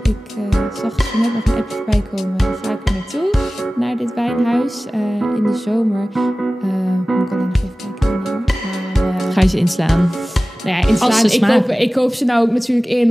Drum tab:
HH |xxxxxxxxxxxxxxox|----------------|xxxxxxxxxxxxxxox|
SD |----r-----r-r---|----------------|----r-----r-r---|
BD |o-o-o-o-o-o-o-o-|----------------|o-o-o-o-o-o-o-o-|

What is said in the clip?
Ik zag zo net nog een appje voorbij komen. Ga ik er naartoe, naar dit wijnhuis. in de zomer. Moet ik alleen nog even kijken wanneer. Maar Ga je ze inslaan? Nou ja, Als inslaan, ze ik, koop, ik koop ze nou ook natuurlijk in.